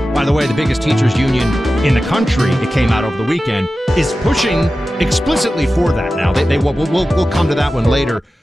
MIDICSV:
0, 0, Header, 1, 9, 480
1, 0, Start_track
1, 0, Key_signature, 1, "major"
1, 0, Tempo, 495868
1, 1836, Time_signature, 4, 2, 24, 8
1, 7919, End_track
2, 0, Start_track
2, 0, Title_t, "Digital synth lead"
2, 0, Program_c, 0, 84
2, 3757, Note_on_c, 0, 69, 108
2, 3860, Note_off_c, 0, 69, 0
2, 4121, Note_on_c, 0, 71, 77
2, 4214, Note_off_c, 0, 71, 0
2, 4235, Note_on_c, 0, 74, 87
2, 4431, Note_off_c, 0, 74, 0
2, 4477, Note_on_c, 0, 74, 75
2, 4580, Note_off_c, 0, 74, 0
2, 5917, Note_on_c, 0, 76, 83
2, 6020, Note_off_c, 0, 76, 0
2, 6878, Note_on_c, 0, 74, 78
2, 6981, Note_off_c, 0, 74, 0
2, 7358, Note_on_c, 0, 76, 83
2, 7461, Note_off_c, 0, 76, 0
2, 7598, Note_on_c, 0, 69, 123
2, 7701, Note_off_c, 0, 69, 0
2, 7919, End_track
3, 0, Start_track
3, 0, Title_t, "Alto saxophone"
3, 0, Program_c, 1, 65
3, 395, Note_on_c, 1, 64, 90
3, 842, Note_off_c, 1, 64, 0
3, 873, Note_on_c, 1, 64, 92
3, 1239, Note_on_c, 1, 66, 94
3, 1253, Note_off_c, 1, 64, 0
3, 1352, Note_on_c, 1, 67, 109
3, 1366, Note_off_c, 1, 66, 0
3, 1719, Note_on_c, 1, 69, 99
3, 1733, Note_off_c, 1, 67, 0
3, 1961, Note_off_c, 1, 69, 0
3, 2316, Note_on_c, 1, 67, 94
3, 2762, Note_off_c, 1, 67, 0
3, 2795, Note_on_c, 1, 67, 97
3, 3137, Note_off_c, 1, 67, 0
3, 3166, Note_on_c, 1, 67, 90
3, 3216, Note_off_c, 1, 67, 0
3, 3277, Note_on_c, 1, 69, 110
3, 3646, Note_on_c, 1, 71, 95
3, 3661, Note_off_c, 1, 69, 0
3, 3885, Note_off_c, 1, 71, 0
3, 7919, End_track
4, 0, Start_track
4, 0, Title_t, "Grand piano"
4, 0, Program_c, 2, 0
4, 0, Note_on_c, 2, 57, 78
4, 0, Note_on_c, 2, 61, 70
4, 0, Note_on_c, 2, 64, 84
4, 525, Note_off_c, 2, 57, 0
4, 526, Note_off_c, 2, 61, 0
4, 527, Note_off_c, 2, 64, 0
4, 873, Note_on_c, 2, 57, 71
4, 876, Note_on_c, 2, 61, 64
4, 879, Note_on_c, 2, 66, 80
4, 1329, Note_off_c, 2, 57, 0
4, 1330, Note_off_c, 2, 61, 0
4, 1331, Note_off_c, 2, 66, 0
4, 1595, Note_on_c, 2, 60, 81
4, 1598, Note_on_c, 2, 62, 77
4, 1600, Note_on_c, 2, 64, 92
4, 2366, Note_off_c, 2, 60, 0
4, 2368, Note_off_c, 2, 62, 0
4, 2369, Note_off_c, 2, 64, 0
4, 3753, Note_on_c, 2, 62, 76
4, 3755, Note_on_c, 2, 66, 67
4, 3756, Note_on_c, 2, 67, 70
4, 3758, Note_on_c, 2, 71, 87
4, 3982, Note_off_c, 2, 62, 0
4, 3983, Note_off_c, 2, 66, 0
4, 3983, Note_off_c, 2, 67, 0
4, 3984, Note_off_c, 2, 71, 0
4, 4121, Note_on_c, 2, 62, 76
4, 4123, Note_on_c, 2, 66, 74
4, 4124, Note_on_c, 2, 67, 72
4, 4125, Note_on_c, 2, 69, 83
4, 4647, Note_off_c, 2, 62, 0
4, 4648, Note_off_c, 2, 66, 0
4, 4649, Note_off_c, 2, 67, 0
4, 4649, Note_off_c, 2, 69, 0
4, 4954, Note_on_c, 2, 62, 93
4, 4955, Note_on_c, 2, 66, 84
4, 4957, Note_on_c, 2, 67, 82
4, 4959, Note_on_c, 2, 71, 97
4, 5409, Note_off_c, 2, 62, 0
4, 5410, Note_off_c, 2, 66, 0
4, 5410, Note_off_c, 2, 67, 0
4, 5412, Note_off_c, 2, 71, 0
4, 5674, Note_on_c, 2, 62, 90
4, 5675, Note_on_c, 2, 64, 81
4, 5676, Note_on_c, 2, 67, 86
4, 5678, Note_on_c, 2, 71, 105
4, 5902, Note_off_c, 2, 62, 0
4, 5903, Note_off_c, 2, 64, 0
4, 5903, Note_off_c, 2, 67, 0
4, 5904, Note_off_c, 2, 71, 0
4, 6039, Note_on_c, 2, 62, 73
4, 6041, Note_on_c, 2, 64, 74
4, 6043, Note_on_c, 2, 67, 69
4, 6044, Note_on_c, 2, 71, 85
4, 6566, Note_off_c, 2, 62, 0
4, 6567, Note_off_c, 2, 64, 0
4, 6568, Note_off_c, 2, 67, 0
4, 6568, Note_off_c, 2, 71, 0
4, 6873, Note_on_c, 2, 62, 78
4, 6874, Note_on_c, 2, 64, 74
4, 6876, Note_on_c, 2, 67, 69
4, 6877, Note_on_c, 2, 71, 82
4, 7328, Note_off_c, 2, 62, 0
4, 7329, Note_off_c, 2, 64, 0
4, 7330, Note_off_c, 2, 67, 0
4, 7331, Note_off_c, 2, 71, 0
4, 7593, Note_on_c, 2, 61, 78
4, 7596, Note_on_c, 2, 64, 74
4, 7597, Note_on_c, 2, 69, 75
4, 7599, Note_on_c, 2, 73, 86
4, 7822, Note_off_c, 2, 61, 0
4, 7823, Note_off_c, 2, 64, 0
4, 7824, Note_off_c, 2, 69, 0
4, 7824, Note_off_c, 2, 73, 0
4, 7919, End_track
5, 0, Start_track
5, 0, Title_t, "Supersaw synth"
5, 0, Program_c, 3, 81
5, 0, Note_on_c, 3, 49, 79
5, 0, Note_on_c, 3, 57, 73
5, 0, Note_on_c, 3, 64, 86
5, 1577, Note_off_c, 3, 57, 0
5, 1578, Note_off_c, 3, 49, 0
5, 1596, Note_on_c, 3, 50, 76
5, 1597, Note_on_c, 3, 60, 71
5, 2756, Note_off_c, 3, 64, 0
5, 2784, Note_off_c, 3, 50, 0
5, 2785, Note_off_c, 3, 60, 0
5, 3756, Note_on_c, 3, 55, 80
5, 3756, Note_on_c, 3, 59, 75
5, 3757, Note_on_c, 3, 71, 90
5, 5657, Note_off_c, 3, 55, 0
5, 5657, Note_off_c, 3, 59, 0
5, 5657, Note_off_c, 3, 71, 0
5, 5675, Note_on_c, 3, 50, 83
5, 5675, Note_on_c, 3, 55, 73
5, 5675, Note_on_c, 3, 64, 85
5, 7576, Note_off_c, 3, 50, 0
5, 7576, Note_off_c, 3, 55, 0
5, 7598, Note_on_c, 3, 49, 83
5, 7600, Note_on_c, 3, 57, 71
5, 7919, Note_off_c, 3, 49, 0
5, 7919, Note_off_c, 3, 57, 0
5, 7919, Note_off_c, 3, 64, 0
5, 7919, End_track
6, 0, Start_track
6, 0, Title_t, "Sub bass"
6, 0, Program_c, 4, 38
6, 0, Note_on_c, 4, 33, 114
6, 182, Note_off_c, 4, 33, 0
6, 282, Note_on_c, 4, 35, 86
6, 365, Note_off_c, 4, 35, 0
6, 634, Note_on_c, 4, 33, 90
6, 809, Note_off_c, 4, 33, 0
6, 876, Note_on_c, 4, 45, 109
6, 1051, Note_off_c, 4, 45, 0
6, 1243, Note_on_c, 4, 33, 87
6, 1325, Note_off_c, 4, 33, 0
6, 1357, Note_on_c, 4, 33, 94
6, 1531, Note_off_c, 4, 33, 0
6, 1596, Note_on_c, 4, 36, 94
6, 1771, Note_off_c, 4, 36, 0
6, 1834, Note_on_c, 4, 36, 113
6, 1927, Note_off_c, 4, 36, 0
6, 2203, Note_on_c, 4, 36, 91
6, 2285, Note_off_c, 4, 36, 0
6, 2316, Note_on_c, 4, 48, 97
6, 2491, Note_off_c, 4, 48, 0
6, 2683, Note_on_c, 4, 36, 99
6, 2765, Note_off_c, 4, 36, 0
6, 3756, Note_on_c, 4, 31, 114
6, 3931, Note_off_c, 4, 31, 0
6, 4124, Note_on_c, 4, 31, 95
6, 4206, Note_off_c, 4, 31, 0
6, 4363, Note_on_c, 4, 30, 86
6, 4445, Note_off_c, 4, 30, 0
6, 4602, Note_on_c, 4, 30, 89
6, 4685, Note_off_c, 4, 30, 0
6, 4843, Note_on_c, 4, 31, 87
6, 4925, Note_off_c, 4, 31, 0
6, 5083, Note_on_c, 4, 30, 95
6, 5165, Note_off_c, 4, 30, 0
6, 5436, Note_on_c, 4, 35, 89
6, 5611, Note_off_c, 4, 35, 0
6, 5675, Note_on_c, 4, 28, 113
6, 5850, Note_off_c, 4, 28, 0
6, 6044, Note_on_c, 4, 28, 96
6, 6126, Note_off_c, 4, 28, 0
6, 6157, Note_on_c, 4, 40, 103
6, 6331, Note_off_c, 4, 40, 0
6, 6524, Note_on_c, 4, 28, 91
6, 6606, Note_off_c, 4, 28, 0
6, 6763, Note_on_c, 4, 28, 101
6, 6845, Note_off_c, 4, 28, 0
6, 6878, Note_on_c, 4, 40, 106
6, 7052, Note_off_c, 4, 40, 0
6, 7118, Note_on_c, 4, 40, 101
6, 7210, Note_off_c, 4, 40, 0
6, 7358, Note_on_c, 4, 28, 90
6, 7450, Note_off_c, 4, 28, 0
6, 7485, Note_on_c, 4, 28, 98
6, 7566, Note_off_c, 4, 28, 0
6, 7596, Note_on_c, 4, 33, 113
6, 7771, Note_off_c, 4, 33, 0
6, 7919, End_track
7, 0, Start_track
7, 0, Title_t, "Downlifter"
7, 0, Program_c, 5, 103
7, 3756, Note_on_c, 5, 60, 85
7, 7596, Note_off_c, 5, 60, 0
7, 7919, End_track
8, 0, Start_track
8, 0, Title_t, "Riser"
8, 0, Program_c, 6, 103
8, 0, Note_on_c, 6, 60, 78
8, 2795, Note_off_c, 6, 60, 0
8, 7919, End_track
9, 0, Start_track
9, 0, Title_t, "Drums"
9, 152, Note_on_c, 9, 42, 87
9, 155, Note_on_c, 9, 38, 95
9, 249, Note_off_c, 9, 42, 0
9, 252, Note_off_c, 9, 38, 0
9, 283, Note_on_c, 9, 36, 96
9, 380, Note_off_c, 9, 36, 0
9, 394, Note_on_c, 9, 38, 94
9, 395, Note_on_c, 9, 54, 90
9, 396, Note_on_c, 9, 42, 93
9, 491, Note_off_c, 9, 38, 0
9, 492, Note_off_c, 9, 54, 0
9, 493, Note_off_c, 9, 42, 0
9, 634, Note_on_c, 9, 36, 101
9, 634, Note_on_c, 9, 38, 97
9, 635, Note_on_c, 9, 42, 80
9, 731, Note_off_c, 9, 36, 0
9, 731, Note_off_c, 9, 38, 0
9, 732, Note_off_c, 9, 42, 0
9, 873, Note_on_c, 9, 42, 102
9, 875, Note_on_c, 9, 38, 103
9, 970, Note_off_c, 9, 42, 0
9, 971, Note_off_c, 9, 38, 0
9, 1115, Note_on_c, 9, 38, 103
9, 1116, Note_on_c, 9, 36, 105
9, 1116, Note_on_c, 9, 42, 91
9, 1211, Note_off_c, 9, 38, 0
9, 1213, Note_off_c, 9, 36, 0
9, 1213, Note_off_c, 9, 42, 0
9, 1241, Note_on_c, 9, 38, 104
9, 1338, Note_off_c, 9, 38, 0
9, 1354, Note_on_c, 9, 38, 103
9, 1355, Note_on_c, 9, 42, 81
9, 1355, Note_on_c, 9, 54, 76
9, 1451, Note_off_c, 9, 38, 0
9, 1452, Note_off_c, 9, 42, 0
9, 1452, Note_off_c, 9, 54, 0
9, 1481, Note_on_c, 9, 38, 100
9, 1578, Note_off_c, 9, 38, 0
9, 1595, Note_on_c, 9, 38, 107
9, 1596, Note_on_c, 9, 46, 70
9, 1692, Note_off_c, 9, 38, 0
9, 1693, Note_off_c, 9, 46, 0
9, 1721, Note_on_c, 9, 38, 102
9, 1818, Note_off_c, 9, 38, 0
9, 1835, Note_on_c, 9, 36, 122
9, 1835, Note_on_c, 9, 38, 110
9, 1835, Note_on_c, 9, 42, 76
9, 1932, Note_off_c, 9, 36, 0
9, 1932, Note_off_c, 9, 38, 0
9, 1932, Note_off_c, 9, 42, 0
9, 1962, Note_on_c, 9, 38, 110
9, 2058, Note_off_c, 9, 38, 0
9, 2072, Note_on_c, 9, 42, 86
9, 2075, Note_on_c, 9, 38, 117
9, 2169, Note_off_c, 9, 42, 0
9, 2172, Note_off_c, 9, 38, 0
9, 2201, Note_on_c, 9, 38, 110
9, 2203, Note_on_c, 9, 36, 96
9, 2298, Note_off_c, 9, 38, 0
9, 2300, Note_off_c, 9, 36, 0
9, 2314, Note_on_c, 9, 38, 113
9, 2316, Note_on_c, 9, 42, 93
9, 2316, Note_on_c, 9, 54, 98
9, 2411, Note_off_c, 9, 38, 0
9, 2412, Note_off_c, 9, 54, 0
9, 2413, Note_off_c, 9, 42, 0
9, 2441, Note_on_c, 9, 38, 114
9, 2538, Note_off_c, 9, 38, 0
9, 2557, Note_on_c, 9, 42, 78
9, 2654, Note_off_c, 9, 42, 0
9, 2794, Note_on_c, 9, 38, 94
9, 2795, Note_on_c, 9, 36, 111
9, 2891, Note_off_c, 9, 38, 0
9, 2892, Note_off_c, 9, 36, 0
9, 3755, Note_on_c, 9, 36, 117
9, 3755, Note_on_c, 9, 42, 79
9, 3756, Note_on_c, 9, 49, 104
9, 3852, Note_off_c, 9, 36, 0
9, 3852, Note_off_c, 9, 42, 0
9, 3853, Note_off_c, 9, 49, 0
9, 3993, Note_on_c, 9, 42, 90
9, 4090, Note_off_c, 9, 42, 0
9, 4124, Note_on_c, 9, 36, 95
9, 4221, Note_off_c, 9, 36, 0
9, 4231, Note_on_c, 9, 38, 87
9, 4236, Note_on_c, 9, 39, 107
9, 4236, Note_on_c, 9, 54, 97
9, 4238, Note_on_c, 9, 42, 96
9, 4328, Note_off_c, 9, 38, 0
9, 4332, Note_off_c, 9, 39, 0
9, 4333, Note_off_c, 9, 54, 0
9, 4334, Note_off_c, 9, 42, 0
9, 4475, Note_on_c, 9, 36, 105
9, 4477, Note_on_c, 9, 42, 82
9, 4572, Note_off_c, 9, 36, 0
9, 4574, Note_off_c, 9, 42, 0
9, 4714, Note_on_c, 9, 42, 105
9, 4811, Note_off_c, 9, 42, 0
9, 4957, Note_on_c, 9, 36, 101
9, 4957, Note_on_c, 9, 42, 93
9, 5053, Note_off_c, 9, 36, 0
9, 5053, Note_off_c, 9, 42, 0
9, 5191, Note_on_c, 9, 38, 104
9, 5195, Note_on_c, 9, 39, 121
9, 5196, Note_on_c, 9, 42, 82
9, 5196, Note_on_c, 9, 54, 75
9, 5288, Note_off_c, 9, 38, 0
9, 5292, Note_off_c, 9, 39, 0
9, 5293, Note_off_c, 9, 42, 0
9, 5293, Note_off_c, 9, 54, 0
9, 5437, Note_on_c, 9, 46, 71
9, 5533, Note_off_c, 9, 46, 0
9, 5675, Note_on_c, 9, 36, 116
9, 5676, Note_on_c, 9, 42, 81
9, 5772, Note_off_c, 9, 36, 0
9, 5772, Note_off_c, 9, 42, 0
9, 5913, Note_on_c, 9, 42, 90
9, 6010, Note_off_c, 9, 42, 0
9, 6044, Note_on_c, 9, 36, 97
9, 6140, Note_off_c, 9, 36, 0
9, 6150, Note_on_c, 9, 38, 85
9, 6155, Note_on_c, 9, 39, 114
9, 6156, Note_on_c, 9, 54, 97
9, 6157, Note_on_c, 9, 42, 95
9, 6247, Note_off_c, 9, 38, 0
9, 6252, Note_off_c, 9, 39, 0
9, 6253, Note_off_c, 9, 42, 0
9, 6253, Note_off_c, 9, 54, 0
9, 6395, Note_on_c, 9, 36, 102
9, 6398, Note_on_c, 9, 42, 83
9, 6492, Note_off_c, 9, 36, 0
9, 6495, Note_off_c, 9, 42, 0
9, 6636, Note_on_c, 9, 42, 107
9, 6733, Note_off_c, 9, 42, 0
9, 6877, Note_on_c, 9, 36, 103
9, 6878, Note_on_c, 9, 42, 92
9, 6974, Note_off_c, 9, 36, 0
9, 6974, Note_off_c, 9, 42, 0
9, 7112, Note_on_c, 9, 38, 102
9, 7116, Note_on_c, 9, 54, 78
9, 7117, Note_on_c, 9, 39, 127
9, 7118, Note_on_c, 9, 42, 85
9, 7209, Note_off_c, 9, 38, 0
9, 7213, Note_off_c, 9, 39, 0
9, 7213, Note_off_c, 9, 54, 0
9, 7214, Note_off_c, 9, 42, 0
9, 7358, Note_on_c, 9, 36, 93
9, 7359, Note_on_c, 9, 46, 67
9, 7454, Note_off_c, 9, 36, 0
9, 7456, Note_off_c, 9, 46, 0
9, 7596, Note_on_c, 9, 36, 122
9, 7596, Note_on_c, 9, 42, 80
9, 7693, Note_off_c, 9, 36, 0
9, 7693, Note_off_c, 9, 42, 0
9, 7833, Note_on_c, 9, 42, 89
9, 7919, Note_off_c, 9, 42, 0
9, 7919, End_track
0, 0, End_of_file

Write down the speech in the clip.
By the way, the biggest teachers union in the country, it came out over the weekend, is pushing explicitly for that now. They, they will, we'll, we'll come to that one later.